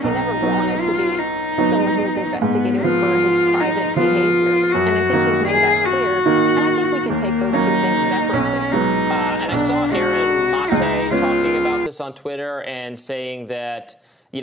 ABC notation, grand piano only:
X:1
M:6/8
L:1/8
Q:3/8=51
K:Ebm
V:1 name="Grand piano" clef=bass
=B,,, [^F,=B,^D]3 [F,B,D]2 | A,, [F,C]3 [F,C]2 | G,, [E,B,E]3 [E,B,E]2 | [K:G#dor] D,, [F,A,C]2 B,,, [F,G,B,]2 |
B,,, [G,=D]2 C,, [G,B,C]2 |]